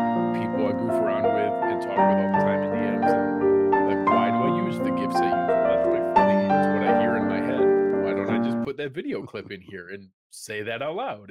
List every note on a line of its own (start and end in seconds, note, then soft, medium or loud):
0.00 1.95 A#2 medium
0.00 1.22 F5 medium
0.00 1.57 A#5 medium
0.15 1.57 F3 soft
0.53 1.95 C4 soft
0.88 1.60 F4 soft
0.88 1.23 E5 medium
1.24 1.96 A#4 soft
1.24 1.59 F5 medium
1.61 1.97 F4 soft
1.61 1.96 A5 medium
1.96 4.06 G2 soft
1.96 2.34 D5 medium
1.96 3.01 G5 medium
1.96 2.35 A#5 medium
2.34 3.72 D3 soft
2.34 3.05 D5 medium
2.34 3.02 A5 medium
2.71 4.06 A#3 soft
3.02 3.74 D4 soft
3.02 4.06 D5 medium
3.02 3.76 G5 medium
3.07 4.06 A#4 medium
3.41 4.08 G4 medium
3.72 4.09 D4 soft
3.72 4.06 A5 medium
4.07 6.12 A#2 medium
4.07 5.76 C6 loud
4.11 5.31 F5 medium
4.43 5.78 F3 soft
4.80 6.13 C4 soft
5.14 5.82 F4 soft
5.14 5.30 G5 medium
5.32 5.47 F5 medium
5.48 6.14 A#4 medium
5.48 5.64 E5 medium
5.65 6.13 D5 medium
5.83 6.16 F4 medium
6.16 8.24 G2 medium
6.16 6.87 D5 medium
6.16 6.52 A5 loud
6.49 7.88 D3 medium
6.49 6.85 G5 medium
6.86 8.25 A#3 soft
6.86 8.65 A#4 medium
6.86 8.65 D5 medium
6.86 8.65 G5 medium
7.21 7.91 D4 medium
7.57 8.27 G4 medium
7.93 8.28 D4 soft
8.28 8.65 A#2 medium